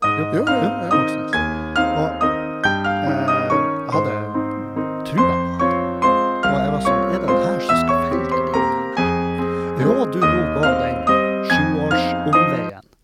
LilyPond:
\new Staff \with { instrumentName = "Grand piano" } { \time 3/4 \key aes \major \tempo 4 = 141 << { <ees'' ees'''>4 <f'' f'''>4 <ees'' ees'''>4 | <aes'' aes'''>4 <f'' f'''>4 <ees'' ees'''>4 | <g'' g'''>8 <f'' f'''>4 <ees'' ees'''>8 <des'' des'''>4 | <c'' c'''>2~ <c'' c'''>8 r8 |
<c'' c'''>4 <des'' des'''>4 <c'' c'''>4 | <f'' f'''>4 <des'' des'''>4 <c'' c'''>4 | <e'' e'''>8 <des'' des'''>4 <c'' c'''>8 <bes' bes''>4 | <aes' aes''>2~ <aes' aes''>8 r8 |
<ees'' ees'''>4 <f'' f'''>4 <ees'' ees'''>4 | <aes'' aes'''>4 <f'' f'''>4 <ees'' ees'''>4 | } \\ { aes,4 <c' ees'>4 <ees c' ees'>4 | ees,4 <c' ees'>4 <ees c' ees'>4 | g,4 <des' ees'>4 <ees des' ees'>4 | aes,4 <c' ees'>4 <ees c' ees'>4 |
f,4 <c' f'>4 <aes c' f'>4 | c,4 <c' f'>4 <aes c' f'>4 | e,4 <c' g'>4 <bes c' g'>4 | f,4 <c' aes'>4 <aes c' aes'>4 |
ees,4 <c' c''>4 <g c' c''>4 | f,4 <ees' c''>4 <f ees' c''>4 | } >> }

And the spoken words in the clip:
jo. Jo, jo, jo. Moxnes. Og eh, jeg hadde trua på han. Og jeg var sånn Er det det her som skal felle deg, din jævel? Må du nå gå den sjuårsomveien